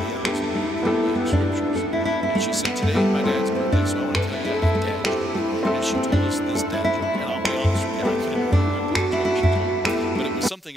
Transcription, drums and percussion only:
0.25 finger snap medium
1.32 udu medium
2.65 finger snap medium
2.83 udu medium
3.72 udu medium
4.15 finger snap medium
4.15 udu medium
4.63 udu medium
5.05 finger snap medium
6.13 udu medium
7.45 finger snap medium
7.64 udu medium
8.52 udu medium
8.95 finger snap medium
8.95 udu medium
9.43 udu medium
9.85 finger snap medium

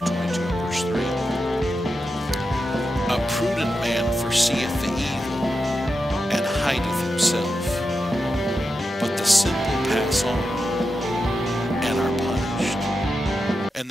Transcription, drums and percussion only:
0.06 snare loud
0.28 closed hi-hat medium
0.50 kick loud
0.72 closed hi-hat medium
0.95 snare loud
1.17 closed hi-hat medium
1.29 snare medium
1.62 kick medium
1.62 closed hi-hat medium
1.86 snare loud
2.07 closed hi-hat medium
2.29 kick loud
2.51 kick medium
2.51 closed hi-hat medium
2.74 snare loud
2.96 kick loud
2.96 closed hi-hat medium
3.07 snare medium
3.18 kick medium
3.41 closed hi-hat medium
3.64 snare medium
3.84 closed hi-hat medium
4.07 kick loud
4.30 closed hi-hat medium
4.53 snare loud
4.75 kick loud
4.75 closed hi-hat medium
4.87 snare medium
4.97 kick medium
5.20 closed hi-hat medium
5.42 snare loud
5.64 closed hi-hat medium
5.88 kick loud
6.10 kick loud
6.10 closed hi-hat medium
6.33 snare loud
6.55 kick loud
6.55 closed hi-hat medium
6.67 snare medium
6.78 kick medium
7.00 closed hi-hat medium
7.23 snare medium
7.44 closed hi-hat medium
7.67 kick loud
7.89 closed hi-hat medium
8.12 snare loud
8.34 kick loud
8.34 closed hi-hat medium
8.47 snare medium
8.57 kick medium
8.79 closed hi-hat medium
9.02 snare loud
9.23 closed hi-hat medium
9.45 kick loud
9.45 crash loud
9.68 kick medium
9.68 closed hi-hat medium
9.90 snare loud
10.12 kick loud
10.12 closed hi-hat medium
10.35 kick loud
10.57 closed hi-hat medium
10.69 snare soft
10.80 snare loud
11.01 closed hi-hat loud
11.25 kick loud
11.46 closed hi-hat medium
11.70 snare loud
11.92 closed hi-hat medium
12.37 kick loud
12.37 closed hi-hat loud
12.48 snare soft
12.59 snare loud
12.81 closed hi-hat loud
13.04 kick loud
13.26 kick loud
13.26 closed hi-hat medium
13.49 snare loud

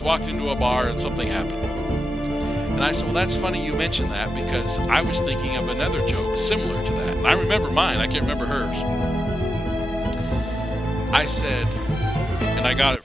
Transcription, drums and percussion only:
0.58 taiko medium
0.84 taiko medium
1.23 taiko medium
1.63 taiko medium
1.89 taiko medium
2.55 taiko low-mid soft
2.68 taiko medium
2.94 taiko medium
3.07 taiko low-mid soft
3.20 taiko low-mid medium
3.33 taiko medium
3.73 taiko medium
3.86 taiko low-mid soft
3.99 taiko loud
4.65 taiko low-mid soft
4.78 taiko medium
5.04 taiko medium
5.18 taiko low-mid soft
5.30 taiko low-mid medium
5.44 taiko medium
5.83 taiko medium
5.97 taiko low-mid soft
6.09 taiko loud
6.76 taiko low-mid soft
6.89 taiko medium
7.16 taiko medium
7.29 taiko low-mid soft
7.42 taiko low-mid medium
7.55 taiko medium
7.95 taiko medium
8.09 taiko low-mid soft
8.22 taiko loud
8.87 taiko low-mid medium
9.00 taiko medium
9.27 taiko medium
9.40 taiko low-mid soft
9.54 taiko low-mid medium
9.66 taiko medium
10.06 taiko medium
10.18 taiko low-mid soft
10.32 taiko loud
10.97 taiko low-mid soft
11.10 taiko medium
11.37 taiko medium
11.50 taiko low-mid soft
11.63 taiko low-mid medium
11.76 taiko medium
11.89 taiko mid medium
12.02 taiko low-mid medium
12.16 taiko mid medium
12.29 taiko low medium
12.41 taiko loud

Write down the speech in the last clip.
walked into a bar and something happened. And I said, Well, that's funny you mentioned that because I was thinking of another joke similar to that. And I remember mine, I can't remember hers. I said, and I got it